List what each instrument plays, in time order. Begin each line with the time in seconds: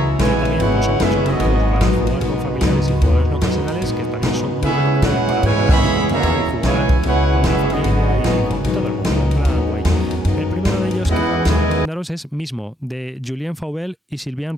Already playing: upright bass C#2, trombone section C#3 F#3 G#3 E4
0.18 upright bass A#1, steel-string acoustic guitar C#3 G#3 B3 E4, trombone section E3 G#3 B3, trumpet section E4 B4 C#5 G#5, kick, snare, hi-hat pedal, ride
0.45 ride
0.58 upright bass G#1, steel-string acoustic guitar C#3 G#3 B3 E4, trombone section G#3 B3 F#4, trumpet section E4 B4 C#5 F#5, kick, ride
0.99 upright bass F#1, steel-string acoustic guitar C#3 G#3 B3 E4, trombone section G#3 B3 E4, trumpet section C#4 G#4 B4 E5, kick, snare, hi-hat pedal, ride
1.26 trombone section F#3 B3 D#4, trumpet section B3 F#4 G#4 D#5, ride
1.40 upright bass G#1, steel-string acoustic guitar G#2 F#3 B3 D#4, trombone section D#3 F#4 B4, kick, ride
1.80 upright bass A#1, steel-string acoustic guitar G#2 F#3 B3 D#4, kick, snare, hi-hat pedal, ride
2.07 ride
2.20 upright bass B1, steel-string acoustic guitar G#2 F#3 B3 D#4, kick, ride
2.61 upright bass C#2, steel-string acoustic guitar G#2 F#3 B3 D#4, kick, snare, hi-hat pedal, ride
2.88 ride
3.01 upright bass D#2, steel-string acoustic guitar G#2 F#3 B3 D#4, kick, ride
3.41 steel-string acoustic guitar G#2 F#3 B3 D#4, upright bass G#2, kick, snare, hi-hat pedal, ride
3.68 ride
3.81 steel-string acoustic guitar G#2 F#3 B3 D#4, upright bass A#2, kick, ride
4.22 steel-string acoustic guitar G#2 F#3 B3 D#4, upright bass B2, kick, snare, hi-hat pedal, ride
4.61 trombone section C#3 G#3 B3 C#4 E4, steel-string acoustic guitar C#3 B3 E4, upright bass C#3, trumpet section C#4 G#4 B4 E5, kick, ride
4.65 steel-string acoustic guitar G#4
5.02 upright bass A#2, steel-string acoustic guitar C#3 B3 E4 G#4, trombone section G#3 C#4 F#4, trumpet section E4 B4 C#5 F#5, kick, snare, hi-hat pedal, ride
5.28 ride
5.43 upright bass G#2, trombone section B2 E3 G#3, steel-string acoustic guitar C#3 B3 E4 G#4, trumpet section E4 B4 C#5 G#5, kick, ride
5.69 trombone section E3 G#3 B3, trumpet section G#4 C#5 E5 B5, kick, crash
5.82 upright bass F#2, steel-string acoustic guitar C#3 B3 E4 G#4, hi-hat pedal
6.09 trombone section B2 E3 A#3, trumpet section G#4 C#5 E5 A#5, ride
6.23 upright bass E2, steel-string acoustic guitar C#3 B3 E4 G#4, kick, ride
6.48 muted upright bass stroke
6.63 upright bass B1, trombone section B2 E3 G#3, steel-string acoustic guitar C#3 B3 E4 G#4, trumpet section E4 B4 C#5 G#5, kick, snare, hi-hat pedal, ride
6.89 kick, ride
7.03 upright bass C#2, steel-string acoustic guitar C#3 B3 E4 G#4, trombone section G#3 B3 F#4, trumpet section E4 B4 C#5 F#5, kick, ride
7.43 upright bass F#1, steel-string acoustic guitar C#3 B3 E4 G#4, trombone section G#3 B3 E4, trumpet section C#4 G#4 B4 E5, kick, snare, hi-hat pedal, ride
7.70 trombone section F#3 B3 D#4, trumpet section B3 F#4 G#4 D#5, ride
7.84 upright bass G#1, steel-string acoustic guitar G#2 F#3 B3 D#4, trombone section D#3 F#4, kick, ride
8.24 upright bass A#1, steel-string acoustic guitar G#2 F#3 B3 D#4, kick, snare, hi-hat pedal, ride
8.36 upright bass G#1
8.49 upright bass F#1, ride
8.64 upright bass B1, steel-string acoustic guitar G#2 F#3 B3 D#4, kick, ride
9.04 upright bass C#2, steel-string acoustic guitar G#2 F#3 B3 D#4, kick, snare, hi-hat pedal, ride
9.31 ride
9.45 upright bass D#2, steel-string acoustic guitar G#2 F#3 B3 D#4, kick, ride
9.85 upright bass E2, steel-string acoustic guitar G#2 F#3 B3 D#4, kick, snare, hi-hat pedal, ride
10.11 ride
10.25 upright bass F#2, steel-string acoustic guitar G#2 F#3 B3 D#4, kick, ride
10.65 upright bass G#2, steel-string acoustic guitar G#2 F#3 B3 D#4, kick, snare, hi-hat pedal, ride
10.91 ride
11.05 upright bass E2, steel-string acoustic guitar E3 G#3 B3, trombone section G#3 B3 E4 F#4 G#4, kick, ride
11.09 steel-string acoustic guitar D#4, trumpet section E4 B4 D#5 F#5
11.45 upright bass D#2, trombone section B2 G#3, steel-string acoustic guitar E3 G#3 B3 D#4, trumpet section G#5, kick, snare, hi-hat pedal, ride
11.49 trumpet section E4 B4 D#5
11.71 ride